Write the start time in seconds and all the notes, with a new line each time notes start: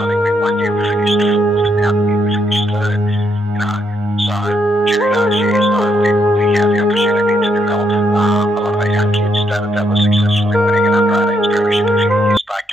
Already playing: A#4
0.11 G#2
0.66 G#4
4.44 G#4
5.01 C5
5.15 A#4
5.28 G#4
5.40 A#4
5.52 C5
5.79 G#4
6.95 A#4
7.45 G#4
10.54 A#4
11.40 G#4
11.85 A#4
12.10 C5